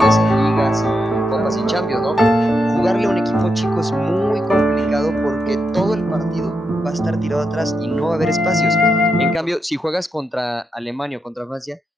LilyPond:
<<
  \new Staff \with { instrumentName = "Flute" } { \time 4/4 \key d \minor \tempo 4 = 50 r1 | r2. f''4 | }
  \new Staff \with { instrumentName = "Grand piano" } { \time 4/4 \key d \minor <cis'' a'' cis'''>2 <a' f'' a''>2 | <d' a' d''>2. r4 | }
  \new Staff \with { instrumentName = "Grand piano" } { \time 4/4 \key d \minor <a,, a,>16 g'16 e'16 g'16 a16 g16 a16 g'16 bes,16 d'16 f'16 d'16 a,16 g'16 cis'16 g'16 | d,16 a16 d'16 a16 f16 e16 a16 f16 a,16 a16 d'16 a16 f16 e16 a16 f16 | }
>>